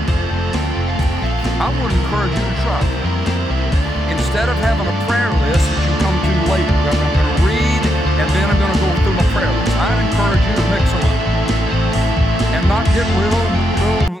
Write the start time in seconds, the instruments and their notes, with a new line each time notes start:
Already playing: clean electric guitar E3 C4, analog synth pad F4 A4 C6 E6
0.07 picked electric bass F1, overdriven electric guitar F3 A3 C4 F4 A4, lead electric guitar C5, kick, open hi-hat
0.30 picked electric bass F1, clean electric guitar C4, overdriven electric guitar C4 F4 A4
0.52 picked electric bass D2, overdriven electric guitar A3 C4 F4 A4, clean electric guitar A3, lead electric guitar G5, snare, open hi-hat
0.75 picked electric bass F1, overdriven electric guitar C4 F4 A4
0.88 lead electric guitar F5
0.99 picked electric bass F1, lead electric guitar G5, kick, open hi-hat
1.20 picked electric bass A#1, overdriven electric guitar C4 F4 A4, lead electric guitar F5
1.43 picked electric bass A#1, overdriven electric guitar A3 C4 F4 A4, clean electric guitar C4, snare, open hi-hat
1.67 picked electric bass B1, clean electric guitar E3, overdriven electric guitar C4 F4 A4
1.88 picked electric bass C2, overdriven electric guitar C3 E3 G3 C4 E4 A#4, clean electric guitar E3, analog synth pad A#4 G5 C6 E6, lead electric guitar A#4, kick, open hi-hat
2.12 picked electric bass C2, overdriven electric guitar G3 C4 E4 A#4, clean electric guitar G4
2.33 picked electric bass A#1, overdriven electric guitar G3 C4 E4, clean electric guitar C4, lead electric guitar E5, open hi-hat
2.37 overdriven electric guitar A#4, snare
2.57 picked electric bass C2, overdriven electric guitar G3 C4 E4 A#4, clean electric guitar A#3
2.68 lead electric guitar D5
2.80 picked electric bass C2, clean electric guitar E3, lead electric guitar C5, kick, open hi-hat
3.03 picked electric bass F2, overdriven electric guitar G3 C4 E4 A#4, clean electric guitar A#3, lead electric guitar A#4
3.26 picked electric bass F2, overdriven electric guitar G3 C4 E4 A#4, clean electric guitar G4, lead electric guitar C5, snare, open hi-hat
3.48 picked electric bass C2, overdriven electric guitar G3 C4 E4 A#4, clean electric guitar A#3, lead electric guitar E5
3.72 picked electric bass D2, overdriven electric guitar D3 A3 D4 F4 A4, clean electric guitar A3, analog synth pad A4 F5 D6, lead electric guitar D5, kick, open hi-hat
3.95 picked electric bass D2, overdriven electric guitar D4 F4 A4, clean electric guitar F4
4.17 picked electric bass C2, overdriven electric guitar A3 D4 F4 A4, clean electric guitar C4, snare, open hi-hat
4.40 picked electric bass D2, clean electric guitar A3, overdriven electric guitar D4 F4 A4
4.63 picked electric bass D2, clean electric guitar A3, kick, open hi-hat
4.86 picked electric bass G2, clean electric guitar A3, overdriven electric guitar D4 F4 A4
5.08 picked electric bass G2, overdriven electric guitar A3 D4 F4 A4, clean electric guitar F4, snare, open hi-hat
5.31 picked electric bass C2, clean electric guitar A3, overdriven electric guitar D4 F4 A4, kick
5.54 picked electric bass D2, overdriven electric guitar D3 A3 D4 F4 A4, analog synth pad F4 A4 C6 D6, lead electric guitar C5, kick, open hi-hat, crash
5.77 picked electric bass D2, overdriven electric guitar D4 F4 A4, lead electric guitar D5
5.99 picked electric bass D2, overdriven electric guitar A3 D4 F4 A4, snare, open hi-hat
6.22 picked electric bass D2, overdriven electric guitar D4 F4 A4, lead electric guitar E5
6.45 picked electric bass D2, overdriven electric guitar D3 A3 D4 F4 A4, open hi-hat
6.68 picked electric bass D2, overdriven electric guitar D4 F4 A4, lead electric guitar D5, kick
6.90 picked electric bass D2, overdriven electric guitar A3 D4 F4 A4, snare, open hi-hat
7.14 picked electric bass D2, overdriven electric guitar D4 F4 A4, lead electric guitar C5, kick
7.36 picked electric bass D2, overdriven electric guitar D3 A3 D4 F4 A4, lead electric guitar A4, analog synth pad E6, kick, open hi-hat
7.59 picked electric bass D2, overdriven electric guitar D4 F4 A4
7.82 picked electric bass D2, overdriven electric guitar A3 D4 F4 A4, lead electric guitar C5, snare, open hi-hat
8.05 picked electric bass D2, overdriven electric guitar D4 F4 A4, lead electric guitar C5
8.27 picked electric bass D2, overdriven electric guitar D3 A3 D4 F4 A4, lead electric guitar D5, open hi-hat
8.51 picked electric bass D2, overdriven electric guitar D4 F4 A4, kick
8.73 picked electric bass D2, overdriven electric guitar A3 D4 F4 A4, snare, open hi-hat
8.96 picked electric bass G#1, overdriven electric guitar D4 F4 A4, kick
9.19 picked electric bass A1, overdriven electric guitar A2 E3 A3 C4 E4 A4, lead electric guitar C5, analog synth pad G5 C6, kick, open hi-hat
9.40 picked electric bass A1, overdriven electric guitar E4 A4, lead electric guitar D5
9.45 overdriven electric guitar A3 C4
9.66 picked electric bass A1, overdriven electric guitar A3 C4 E4 A4, snare, open hi-hat
9.86 picked electric bass A1, overdriven electric guitar C4 E4 A4, lead electric guitar E5
9.91 overdriven electric guitar A3
10.11 picked electric bass A1, overdriven electric guitar A2 E3 A3 C4 E4 A4, open hi-hat
10.31 picked electric bass A1, overdriven electric guitar E4 A4, lead electric guitar D5, kick
10.36 overdriven electric guitar A3 C4
10.56 picked electric bass A1, overdriven electric guitar A3 C4 E4 A4, snare, open hi-hat
10.77 picked electric bass A1, overdriven electric guitar E4 A4, lead electric guitar C5, kick
10.81 overdriven electric guitar A3 C4
11.00 picked electric bass A1, overdriven electric guitar A2 E3 A3 C4 E4, lead electric guitar E5, kick, open hi-hat
11.04 overdriven electric guitar A4
11.26 picked electric bass A1, overdriven electric guitar A3 C4 E4 A4
11.46 picked electric bass A1, overdriven electric guitar A3 C4 E4, lead electric guitar E5, snare, open hi-hat
11.50 overdriven electric guitar A4
11.69 picked electric bass A1, overdriven electric guitar E4 A4, lead electric guitar C5
11.73 overdriven electric guitar A3 C4
11.92 picked electric bass A1, overdriven electric guitar A2 E3 A3 C4, lead electric guitar E5, open hi-hat
11.96 overdriven electric guitar E4 A4
12.17 picked electric bass A1, overdriven electric guitar A3 C4 E4 A4, kick
12.39 picked electric bass A1, overdriven electric guitar A3 C4 E4 A4, snare, open hi-hat
12.62 picked electric bass E1, overdriven electric guitar A3 C4 E4 A4, kick
12.85 picked electric bass F1, overdriven electric guitar F3 A3 C4 F4 A4, lead electric guitar E5, analog synth pad F5, kick, crash
13.08 picked electric bass F1, clean electric guitar A3, overdriven electric guitar C4 F4 A4, lead electric guitar F5
13.30 picked electric bass F1, overdriven electric guitar A3 C4 F4 A4, snare, open hi-hat
13.53 picked electric bass F1, overdriven electric guitar C4 F4 A4, lead electric guitar G5
13.77 picked electric bass F1, overdriven electric guitar F3 A3 C4 F4 A4, lead electric guitar G5, open hi-hat
14.00 picked electric bass F1, overdriven electric guitar C4 F4 A4, lead electric guitar F5, kick